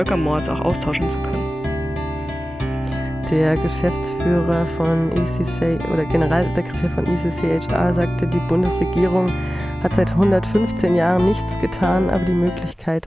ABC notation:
X:1
M:4/4
L:1/16
Q:"Swing 16ths" 1/4=94
K:C
V:1 name="Steel-string acoustic guitar"
C,2 E2 D2 G2 D2 E2 D2 E2 | C,2 E2 D2 G2 D2 E2 D2 E2 | B,,2 F2 D2 G2 D2 F2 D2 F2 | B,,2 F2 D2 G2 D2 F2 D2 A,,2 |
A,,2 C2 E2 A2 E2 C2 E2 C2 |]
V:2 name="Fingered electric bass" clef=bass
C,,6 C,,3 z D,,6 | C,,6 C,,3 z D,,6 | B,,,6 B,,,3 z D,,6 | B,,,6 B,,,3 z D,,4 A,,,2- |
A,,,6 A,,,3 z A,,,6 |]